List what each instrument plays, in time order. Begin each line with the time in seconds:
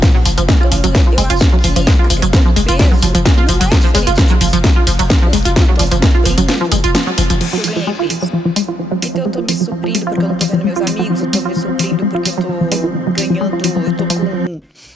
0.02 synth arpeggio sound F3, kick, snare, closed hi-hat, tambourine
0.15 synth arpeggio sound F#3
0.25 808-style bass F1, synth arpeggio sound F3, open hi-hat, tambourine
0.38 808-style bass F1, synth arpeggio sound F3, closed hi-hat, tambourine
0.48 synth arpeggio sound G#3, kick, snare, closed hi-hat, tambourine
0.61 synth arpeggio sound F4
0.72 808-style bass F1, synth arpeggio sound F3, open hi-hat, tambourine
0.84 808-style bass F1, synth arpeggio sound F#3, closed hi-hat, tambourine
0.95 synth arpeggio sound F3, kick, snare, closed hi-hat, tambourine
1.07 synth arpeggio sound F3
1.18 808-style bass F1, synth arpeggio sound G#3, open hi-hat, tambourine
1.30 808-style bass F1, synth arpeggio sound F4, closed hi-hat, tambourine
1.41 synth arpeggio sound F3, kick, snare, closed hi-hat, tambourine
1.53 synth arpeggio sound F#3
1.64 808-style bass F1, synth arpeggio sound F3, open hi-hat, tambourine
1.76 808-style bass F1, synth arpeggio sound F3, closed hi-hat, tambourine
1.87 synth arpeggio sound G#3, kick, snare, closed hi-hat, tambourine
1.99 synth arpeggio sound F4
2.10 808-style bass F1, synth arpeggio sound F3, open hi-hat, tambourine
2.22 808-style bass F1, synth arpeggio sound F#3, closed hi-hat, tambourine
2.33 synth arpeggio sound F3, kick, snare, closed hi-hat, tambourine
2.45 synth arpeggio sound F3
2.56 808-style bass F1, synth arpeggio sound G#3, open hi-hat, tambourine
2.68 808-style bass F1, synth arpeggio sound F4, closed hi-hat, tambourine
2.79 synth arpeggio sound F3, kick, snare, closed hi-hat, tambourine
2.91 synth arpeggio sound F#3
3.02 808-style bass F1, synth arpeggio sound F3, open hi-hat, tambourine
3.15 808-style bass F1, synth arpeggio sound F3, closed hi-hat, tambourine
3.25 synth arpeggio sound G#3, kick, snare, closed hi-hat, tambourine
3.38 synth arpeggio sound F4
3.49 808-style bass F1, synth arpeggio sound F3, open hi-hat, tambourine
3.61 808-style bass F1, synth arpeggio sound F#3, closed hi-hat, tambourine
3.72 synth arpeggio sound F3, kick, snare, closed hi-hat
3.84 synth arpeggio sound F3
3.95 808-style bass F1, synth arpeggio sound G#3, open hi-hat, tambourine
4.07 808-style bass F1, synth arpeggio sound F4, closed hi-hat, tambourine
4.18 synth arpeggio sound F3, kick, snare, closed hi-hat, tambourine
4.30 synth arpeggio sound F#3
4.41 808-style bass F1, synth arpeggio sound F3, open hi-hat, tambourine
4.53 808-style bass F1, synth arpeggio sound F3, closed hi-hat, tambourine
4.64 synth arpeggio sound G#3, kick, snare, closed hi-hat, tambourine
4.76 synth arpeggio sound F4
4.87 808-style bass F1, synth arpeggio sound F3, open hi-hat, tambourine
4.99 808-style bass F1, synth arpeggio sound F#3, closed hi-hat, tambourine
5.10 synth arpeggio sound F3, kick, snare, closed hi-hat, tambourine
5.22 synth arpeggio sound F3
5.33 808-style bass F1, synth arpeggio sound G#3, open hi-hat, tambourine
5.45 808-style bass F1, synth arpeggio sound F4, closed hi-hat, tambourine
5.56 synth arpeggio sound F3, kick, snare, closed hi-hat, tambourine
5.68 synth arpeggio sound F#3
5.79 808-style bass F1, synth arpeggio sound F3, open hi-hat, tambourine
5.91 808-style bass F1, synth arpeggio sound F3, closed hi-hat, tambourine
6.02 synth arpeggio sound G#3, kick, snare, closed hi-hat, tambourine
6.15 synth arpeggio sound F4
6.25 808-style bass F1, synth arpeggio sound F3, open hi-hat, tambourine
6.38 808-style bass F1, synth arpeggio sound F#3, closed hi-hat, tambourine
6.49 synth arpeggio sound F3, snare, closed hi-hat, tambourine
6.61 synth arpeggio sound F3
6.72 808-style bass F1, synth arpeggio sound G#3, open hi-hat, tambourine
6.84 808-style bass F1, synth arpeggio sound F4, closed hi-hat, tambourine
6.95 synth arpeggio sound F3, snare, closed hi-hat, tambourine
7.07 synth arpeggio sound F#3
7.18 808-style bass F1, synth arpeggio sound F3, open hi-hat, tambourine
7.30 808-style bass F1, synth arpeggio sound F3, closed hi-hat, tambourine
7.41 synth drone F3 C4, synth arpeggio sound F3, crash
7.53 synth arpeggio sound F#3
7.64 synth arpeggio sound F3, open hi-hat
7.76 synth arpeggio sound F3
7.87 synth arpeggio sound G#3
7.99 synth arpeggio sound F4
8.10 synth arpeggio sound F3, open hi-hat
8.22 synth arpeggio sound F#3
8.33 synth arpeggio sound F3
8.45 synth arpeggio sound F3
8.56 synth arpeggio sound G#3, open hi-hat
8.68 synth arpeggio sound F4
8.79 synth arpeggio sound F3
8.91 synth arpeggio sound F#3
9.02 synth arpeggio sound F3, open hi-hat
9.15 synth arpeggio sound F3
9.25 synth arpeggio sound G#3
9.38 synth arpeggio sound F4
9.48 synth arpeggio sound F3, open hi-hat
9.61 synth arpeggio sound F#3
9.72 synth arpeggio sound F3
9.84 synth arpeggio sound F3
9.95 synth arpeggio sound G#3, open hi-hat
10.07 synth arpeggio sound F4
10.18 synth arpeggio sound F3
10.30 synth arpeggio sound F#3
10.41 synth arpeggio sound F3, open hi-hat
10.53 synth arpeggio sound F3
10.64 synth arpeggio sound G#3
10.76 synth arpeggio sound F4
10.87 synth arpeggio sound F3, open hi-hat
10.99 synth arpeggio sound F#3
11.10 synth arpeggio sound F3
11.22 synth arpeggio sound F3
11.33 synth arpeggio sound G#3, open hi-hat
11.45 synth arpeggio sound F4
11.56 synth arpeggio sound F3
11.68 synth arpeggio sound F#3
11.79 synth arpeggio sound F3, open hi-hat
11.91 synth arpeggio sound F3
12.02 synth arpeggio sound G#3
12.15 synth arpeggio sound F4
12.25 synth arpeggio sound F3, open hi-hat
12.38 synth arpeggio sound F#3
12.48 synth arpeggio sound F3
12.61 synth arpeggio sound F3
12.72 synth arpeggio sound G#3, open hi-hat
12.84 synth arpeggio sound F4
12.95 synth arpeggio sound F3
13.07 synth arpeggio sound F#3
13.18 synth arpeggio sound F3, open hi-hat
13.30 synth arpeggio sound F3
13.41 synth arpeggio sound G#3
13.53 synth arpeggio sound F4
13.64 synth arpeggio sound F3, open hi-hat
13.76 synth arpeggio sound F#3
13.87 synth arpeggio sound F3
13.99 synth arpeggio sound F3
14.10 synth arpeggio sound F3, open hi-hat
14.22 synth arpeggio sound F#3
14.33 synth arpeggio sound F#3